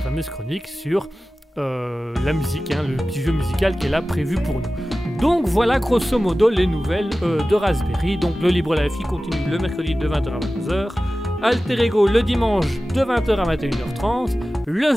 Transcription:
Already playing: D#4
2.16 F2 F3 G#3 C4 F4 G#4, kick, closed hi-hat, crash
2.44 F2, closed hi-hat
2.58 F3 G#3 C4 F4
2.71 F2, snare, closed hi-hat
2.85 F3 G#3 C4 F4, mid tom
2.99 F2 A#4, closed hi-hat, cowbell
3.26 F3 G#3 C4 F4 G#4, kick, closed hi-hat
3.40 F2
3.54 F2 F4, kick, closed hi-hat, cowbell
3.68 F3 G#3 C4 F4
3.81 D#2, snare, closed hi-hat
3.95 F3 G#3 C4 F4
4.09 F2, closed hi-hat
4.36 A#1 F3 A#3 C#4 D#4 F4, kick, closed hi-hat
4.64 A#1, closed hi-hat
4.78 F3 A#3 C#4 F4
4.91 A#1 F4, snare, closed hi-hat
5.05 F3 A#3 C#4 F4, mid tom
5.19 A#1, closed hi-hat, cowbell
5.46 F3 A#3 C#4 F4, kick, closed hi-hat
5.60 A#1
5.74 A#1 G#5, kick, closed hi-hat, cowbell
5.88 F3 A#3 C#4 F4 G5
6.01 G#1 F5, snare, closed hi-hat
6.15 F3 A#3 C#4 F4
6.29 A#1, closed hi-hat
6.57 D#2 G3 A#3 D#4 G4, kick, closed hi-hat
6.84 D#2, closed hi-hat
6.98 G3 A#3 D#4 G4
7.12 D#2, snare, closed hi-hat
7.25 G3 A#3 D#4 G4, mid tom
7.39 D#2 G#4, closed hi-hat, cowbell
7.67 G3 A#3 D#4 G4, kick, closed hi-hat
7.80 D#2
7.94 D#2 G4, kick, closed hi-hat, cowbell
8.08 G3 A#3 D#4 G4
8.22 C#2, snare, closed hi-hat
8.35 G3 A#3 D#4 G4
8.49 D#2, closed hi-hat
8.77 C2 G3 C4 E4 G4 C5, kick, closed hi-hat
9.04 C2, closed hi-hat, cowbell
9.18 G3 C4 E4 G4 A#4
9.32 C2 E4, snare, closed hi-hat
9.45 G3 C4 E4 G4, mid tom
9.59 C2, closed hi-hat, cowbell
9.87 G3 C4 E4 G4, kick, closed hi-hat
10.01 C2
10.14 C2, kick, closed hi-hat, mid tom, cowbell
10.28 G3 C4 E4 G4
10.42 A#1, snare, closed hi-hat
10.55 G3 C4 E4 G4, mid tom
10.69 C2, closed hi-hat
10.97 F2 G#3 C4 F4 G#4, kick, closed hi-hat
11.24 F2, closed hi-hat
11.38 G#3 C4 F4 G4
11.52 F2, snare, closed hi-hat
11.66 G#3 C4 F4 G#4, mid tom
11.79 F2 A#4, closed hi-hat, cowbell
12.07 G#3 C4 F4 G#4, kick, closed hi-hat
12.21 F2
12.34 F2 F4, kick, closed hi-hat, cowbell
12.48 G#3 C4 F4 G#4
12.62 D#2, snare, closed hi-hat
12.76 G#3 C4 F4 G#4
12.90 F2, closed hi-hat
13.17 A#1 A#3 C#4 D#4 F4 A#4, kick, closed hi-hat
13.45 A#1, closed hi-hat
13.59 A#3 C#4 F4 C#5
13.72 A#1 F4, snare, closed hi-hat
13.86 A#3 C#4 F4 A#4, mid tom
14.00 A#1, closed hi-hat, cowbell
14.27 A#3 C#4 F4 G#4, kick, closed hi-hat
14.41 A#1
14.55 A#1, kick, closed hi-hat, cowbell

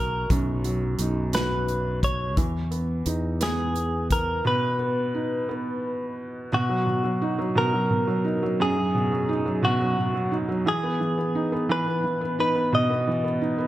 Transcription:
Already playing: B1 B2 F#3 D#4 F#4 A#4
0.30 B1 F#2, kick, closed hi-hat
0.64 F#3, closed hi-hat
0.99 B1 D#4, closed hi-hat
1.33 F#4 B4, snare, closed hi-hat
1.68 closed hi-hat
2.03 C#5, kick, closed hi-hat
2.37 E2 E3, kick, closed hi-hat
2.71 B3, closed hi-hat
3.06 E2 D#4, closed hi-hat
3.41 B3 G#4, snare, closed hi-hat
3.76 closed hi-hat
4.11 A#4, kick, closed hi-hat
4.45 B2 B4
4.79 B3
5.14 D#4
5.49 B3
6.52 B2 F#4
6.69 F#3
6.87 B2
7.04 F#3
7.22 D#4
7.38 F#3
7.55 B2 A#4
7.73 F#3
7.90 B2
8.07 F#3
8.24 D#4
8.43 F#3
8.60 F#2 G#4
8.77 F#3
8.95 B2
9.12 F#3
9.29 D#4
9.46 F#3
9.63 B2 F#4
9.80 F#3
9.97 B2
10.14 F#3
10.32 D#4
10.49 F#3
10.66 E3 G#4
10.83 B3
11.00 E3
11.18 B3
11.35 D#4
11.52 B3
11.69 E3 B4
11.86 B3
12.04 E3
12.21 B3
12.39 D#4 B4
12.55 B3
12.72 B2 D#5
12.90 B3
13.07 E3
13.24 B3
13.41 D#4
13.58 B3

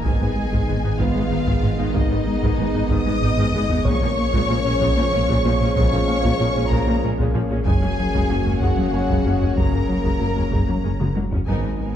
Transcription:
Already playing: G#4
0.03 G#1 G#2 D#3 G#3 B3 D#4 G#4 G#5, taiko
0.07 B3 G#4 D#5
0.20 G#2 G#3 B3
0.36 G#3
0.52 G#2 D#3 G#3, taiko
0.67 G#1 G#2 G#3 B3 G#4
0.84 G#2 B3 D#4
0.99 G#1 G#2 D#3 G#3 B3 F4 B4 F5, taiko
1.15 G#2 G#3 B3 D#4
1.31 G#1 G#2 B3 D#4
1.47 G#2 D#3 G#3, taiko
1.62 G#1 G#2 G#3 B3 G#4
1.79 G#2 B3 D#4 G#4
1.94 G#1 G#2 D#3 G#3 D#4 D#5, taiko
2.11 G#2 G#3 B3
2.27 G#3
2.42 G#2 D#3 G#3, taiko
2.58 G#1 G#2 G#3 B3 G#4
2.75 G#2 B3 D#4
2.89 G#1 G#2 D#3 G#3 G#4 D#5 D#6, taiko
3.06 G#2 G#3 B3 D#4
3.22 G#1 G#2 B3 D#4
3.37 G#2 D#3 G#3, taiko low-mid
3.53 G#1 G#2 G#3 B3 G#4, taiko low-mid
3.69 G#2 B3 D#4 G#4, taiko low
3.85 A#1 A#2 C#3 F3 G#3 A#3 C#4 G#4 C#5 C#6, taiko
4.01 A#2 F3 A#3 C#4
4.17 A#3
4.33 A#2 C#3 G#3 A#3, taiko
4.48 A#1 A#2 F3 A#3 G#4
4.65 A#2 G#3 C#4
4.80 A#1 A#2 C#3 G#3 A#3, taiko
4.96 A#2 F3 A#3 F4
5.12 A#1 A#2 G#3 C#4
5.28 A#2 C#3 G#3 A#3, taiko
5.44 A#1 A#2 F3 A#3 G#4
5.60 A#2 G#3 C#4 G#4
5.75 A#1 A#2 C#3 G#3 A#3 C#5 C#6, taiko
5.92 A#2 F3 A#3 C#4
6.08 A#3 F5
6.23 A#2 C#3 G#3 A#3, taiko
6.39 A#1 A#2 F3 A#3 G#4
6.55 A#2 G#3 C#4
6.70 A#1 A#2 C#3 G#3 A#3 A#4 A#5, taiko
6.87 A#2 F3 A#3 F4
7.03 A#1 A#2 G#3 C#4
7.18 A#2 C#3 G#3 A#3, taiko
7.34 A#1 A#2 F3 A#3 G#4
7.50 A#2 G#3 C#4 G#4
7.65 F#1 F#2 C#3 F#3 G#3 A#3 C#4 G#4 C#5 G#5, taiko
7.82 F#2 F#3 A#3
8.00 F#3
8.13 F#2 C#3 F#3 G#3, taiko
8.30 F#1 F#2 F#3 A#3 F#4
8.46 F#2 G#3 A#3 C#4, taiko low
8.61 F#1 F#2 C#3 F#3 G#3 F#4 F#5, taiko
8.77 F#2 F#3 A#3 C#4, taiko low
8.93 F#1 F#2 G#3 A#3 C#4 G#5
9.09 F#2 C#3 F#3 G#3, taiko
9.25 F#1 F#2 F#3 A#3 F#4
9.40 F#2 G#3 C#4 F#4, taiko low
9.56 F#1 F#2 C#3 F#3 G#3 A#4 A#5, taiko
9.72 F#2 F#3 A#3
9.89 F#3
10.04 F#2 C#3 F#3 G#3, taiko
10.20 F#1 F#2 F#3 A#3 F#4
10.36 F#2 G#3 A#3 C#4, taiko low
10.52 F#1 F#2 C#3 F#3 G#3, taiko
10.67 F#2 F#3 A#3 C#4, taiko low
10.84 F#1 F#2 G#3 A#3 C#4
11.00 F#2 C#3 F#3 G#3, taiko mid
11.15 F#1 F#2 F#3 A#3 F#4, taiko high
11.31 F#2 G#3 C#4 F#4, taiko low
11.46 G#1 G#2 G#3 B3 D#4 G#4 A#4 G#5, taiko
11.62 G#3 D#4
11.78 G#3 B3 D#4 A#4 G#5

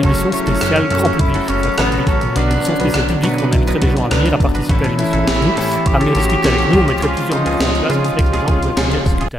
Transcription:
0.03 F#1 C#3 F#3 A3 C#4 F#4 A4, kick, closed hi-hat
0.18 closed hi-hat
0.32 C#3 F#3 A3 C#4 E4, muted clean electric guitar stroke, closed hi-hat
0.47 F#1 A3 C#4 F#4 A4, closed hi-hat
0.61 F#1 C#3 F#3 A3 C#4, muted clean electric guitar stroke, cross-stick, closed hi-hat
0.76 muted clean electric guitar stroke, closed hi-hat
0.90 F#2 C#3 F#3 A3 C#4 F#4 A4, closed hi-hat
1.05 A3 C#4 F#4 A4, closed hi-hat
1.19 F#1 C#3 F#3 A3 C#4 E4, muted clean electric guitar stroke, kick, closed hi-hat
1.34 A3 C#4 F#4 A4, closed hi-hat
1.48 F#1 C#3 F#3 A3 C#4 F#4 A4, closed hi-hat
1.63 muted clean electric guitar stroke, closed hi-hat
1.77 A1 C#3 F#3 A3 B3 C#4, muted clean electric guitar stroke, cross-stick, closed hi-hat
1.92 A3 C#4 F#4 A4, closed hi-hat
2.06 A1 C#3 F#3 A3 C#4 F#4 A4, kick, closed hi-hat
2.21 muted clean electric guitar stroke, closed hi-hat
2.35 B1 D3 F#3 B3 D4 F#4 B4, closed hi-hat
2.51 closed hi-hat
2.64 D3 F#3 B3 C#4, muted clean electric guitar stroke, closed hi-hat
2.80 B1 B3 D4 F#4 B4, closed hi-hat
2.93 B1 D3 F#3 B3 D4, muted clean electric guitar stroke, cross-stick, closed hi-hat
3.09 muted clean electric guitar stroke, closed hi-hat
3.23 B2 D3 F#3 B3 D4 F#4 B4, closed hi-hat
3.38 B3 D4 F#4 B4, closed hi-hat
3.52 B1 D3 F#3 B3 E4, muted clean electric guitar stroke, kick, closed hi-hat
3.67 B3 D4 F#4 B4, closed hi-hat
3.81 B1 D3 F#3 B3 D4 F#4 B4, kick, closed hi-hat
3.97 muted clean electric guitar stroke, closed hi-hat
4.10 C#2 D3 F#3 B3 D4 F#4 B4, cross-stick, closed hi-hat
4.26 muted clean electric guitar stroke, closed hi-hat
4.40 G1 D3 F#3 B3 D4, muted clean electric guitar stroke, kick, closed hi-hat
4.55 B3 D4 F#4 B4, closed hi-hat
4.69 A1 E3 A3 C#4 E4 A4, kick, closed hi-hat
4.84 closed hi-hat
4.98 E3 A3 C#4 E4, muted clean electric guitar stroke, closed hi-hat
5.13 A1 A3 C#4 E4 A4, closed hi-hat
5.27 A1 E3 A3 C#4 G4, snare, closed hi-hat
5.42 muted clean electric guitar stroke, closed hi-hat
5.56 A2 E3 A3 C#4 E4 G4 A4, closed hi-hat
5.71 A3 C#4 E4 A4, closed hi-hat
5.86 A1 E3 A3 C#4 E4 G4, kick, closed hi-hat
6.00 A3 C#4 E4 A4, closed hi-hat
6.15 A1 E3 A3 C#4 E4 F#4 A4, closed hi-hat
6.30 muted clean electric guitar stroke, closed hi-hat
6.44 B1 E3 A3 C#4 F#4, muted clean electric guitar stroke, snare, closed hi-hat
6.59 A3 C#4 E4 A4, closed hi-hat
6.73 C#2 F3 G#3 C#4 F4 G#4, kick, closed hi-hat
6.88 muted clean electric guitar stroke, closed hi-hat
7.02 G#3 C#4 F4 G#4, closed hi-hat
7.17 closed hi-hat
7.31 F3 G#3 C#4 D#4 F4, muted clean electric guitar stroke, closed hi-hat
7.46 C#2 G#3 C#4 F4 G#4, closed hi-hat
7.60 C#2 F3 G#3 C#4 F4, snare, closed hi-hat
7.75 muted clean electric guitar stroke, closed hi-hat
7.89 C#3 F3 G#3 C#4 D#4 F4 G#4, closed hi-hat
8.04 G#3 C#4 F4 G#4, closed hi-hat
8.18 C#2 F3 G#3 C#4 G4, muted clean electric guitar stroke, kick, closed hi-hat
8.33 G#3 C#4 F4 G#4, closed hi-hat
8.47 C#2 F3 G#3 C#4 F4 G#4, kick, closed hi-hat
8.63 muted clean electric guitar stroke, closed hi-hat
8.76 C#2 F3 G#3 C#4 F4 G#4, snare, closed hi-hat
8.91 muted clean electric guitar stroke, closed hi-hat
9.05 D#1 F3 G#3 C#4 F4, muted clean electric guitar stroke, kick, closed hi-hat
9.20 G#3 C#4 F4 G#4, closed hi-hat

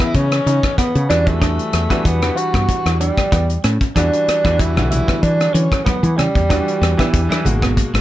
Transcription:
Already playing: C#3 E3 B3 E4 D#5
0.00 B3, kick, cross-stick
0.14 C#3 C#4, kick, closed hi-hat
0.31 cross-stick, closed hi-hat
0.46 C#3 D#4, closed hi-hat
0.63 kick, cross-stick, closed hi-hat
0.78 B3, muted fretless electric bass stroke, kick, cross-stick, closed hi-hat
0.95 C#3, closed hi-hat
1.09 E2 E3 G3 C#4 D4 F#4, cross-stick, closed hi-hat
1.27 A3, kick, closed hi-hat
1.41 D4, kick, cross-stick, closed hi-hat
1.59 closed hi-hat
1.73 E2, cross-stick, closed hi-hat
1.90 E3 G3 B3 D4 F#4, kick, cross-stick, closed hi-hat
2.05 E2 B3, kick, closed hi-hat
2.22 E3 G3 D4 F#4, cross-stick, closed hi-hat
2.37 F#4, closed hi-hat
2.54 G2 B3, kick, cross-stick, closed hi-hat
2.69 kick, closed hi-hat
2.86 E2, cross-stick, closed hi-hat
3.00 G3 D4, closed hi-hat
3.17 kick, cross-stick, closed hi-hat
3.32 E2 B3, kick, cross-stick, closed hi-hat
3.49 closed hi-hat
3.64 A2 C#4, cross-stick, closed hi-hat
3.81 kick, closed hi-hat
3.96 E2 E3 G3 D4 F#4, kick, cross-stick, closed hi-hat
4.13 closed hi-hat
4.28 muted fretless electric bass stroke, cross-stick, closed hi-hat
4.44 E2 E3 G3 B3 D4 F#4, kick, cross-stick, closed hi-hat
4.59 E4, kick, closed hi-hat
4.76 B1 D3 E3 G3 F#4, cross-stick, high conga
4.90 E4, closed hi-hat, low conga
5.08 B3, kick, cross-stick
5.22 E3 D4, kick, closed hi-hat
5.40 cross-stick, closed hi-hat
5.53 D3 E3 C#4, closed hi-hat
5.72 kick, cross-stick, closed hi-hat
5.84 B3, muted fretless electric bass stroke, kick, cross-stick, closed hi-hat, high conga
6.03 E3, closed hi-hat, high conga
6.17 G3 C#4, cross-stick, closed hi-hat, low conga
6.35 E2, kick, closed hi-hat
6.49 E3 G3 D4 F#4, kick, cross-stick, closed hi-hat
6.68 closed hi-hat
6.81 E2, cross-stick, closed hi-hat
6.97 E3 G3 B3 D4 E4, kick, cross-stick, closed hi-hat
7.14 E2, kick, closed hi-hat
7.29 E3 G3 D4 E4, cross-stick, closed hi-hat, high conga
7.44 G#1 B2 G#3 A#3 F#4, closed hi-hat, low conga
7.62 B3, kick, cross-stick, closed hi-hat
7.77 kick, closed hi-hat
7.94 G#1, cross-stick, closed hi-hat

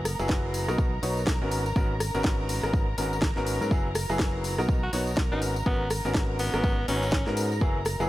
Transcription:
Already playing: F#1 A#4 A#5
0.05 cross-stick, open hi-hat, tambourine
0.19 F#1 F#3 B3 E4 F#4 G#4, tambourine
0.29 kick, snare, tambourine
0.54 open hi-hat, tambourine
0.68 B1 B2 B3 D#4 F#4 A#4, cross-stick, tambourine
0.78 kick, tambourine
1.03 B1 B2 B3 D#4 F#4 C#5, open hi-hat, tambourine
1.17 tambourine
1.27 kick, snare, tambourine
1.42 G#1 G#2 B3 C#4 F#4 A#4
1.51 open hi-hat, tambourine
1.66 tambourine
1.76 G#2 B3 C#4 F#4 A#4, kick, tambourine
2.00 cross-stick, open hi-hat, tambourine
2.15 G#1 G#2 B3 C#4 F#4 A#4, tambourine
2.24 kick, snare, tambourine
2.49 open hi-hat, tambourine
2.63 G#1 G#2 B3 C#4 F#4 A#4, cross-stick, tambourine
2.74 kick, tambourine
2.98 G#1 G#2 B3 C#4 F#4 A#4, open hi-hat, tambourine
3.13 tambourine
3.22 kick, snare
3.36 G#1 G#2 B3 C#4 F#4 A#4, snare
3.47 open hi-hat, tambourine
3.61 G#2 F#3 B3 C#4 F#4 A#4, tambourine
3.71 F#1 F#3 B3 E4 F#4 G#4, kick, tambourine
3.95 cross-stick, open hi-hat, tambourine
4.10 F#1 F#3 B3 E4 F#4 G#4, tambourine
4.19 kick, snare
4.44 open hi-hat, tambourine
4.58 B1 B2 B3 D#4 F#4 A#4, cross-stick, tambourine
4.69 kick, tambourine
4.83 F#4
4.93 B1 B2 B3 D#4 F#4 C#5, open hi-hat, tambourine
5.07 tambourine
5.17 kick, snare
5.32 G#1 G#2 B3 C#4 D#4 F#4 A#4
5.42 open hi-hat, tambourine
5.56 tambourine
5.66 G#2 B3 C#4 F#4 A#4, kick
5.90 cross-stick, open hi-hat, tambourine
6.05 G#1 G#2 B3 C#4 F#4 A#4, tambourine
6.14 kick, snare
6.39 B3, open hi-hat, tambourine
6.54 G#1 G#2 B3 C#4 F#4 A#4, cross-stick, tambourine
6.64 kick, tambourine
6.88 G#1 G#2 B3 C#4 F#4 C#5, open hi-hat, tambourine
7.03 tambourine
7.12 kick, snare, tambourine
7.26 G#2 B3 C#4 F#4 A#4, snare
7.37 open hi-hat, tambourine
7.52 tambourine
7.61 F#1 F#3 B3 E4 F#4 G#4, kick, tambourine
7.85 cross-stick, open hi-hat, tambourine
8.00 F#1 F#3 B3 E4 F#4 G#4, tambourine

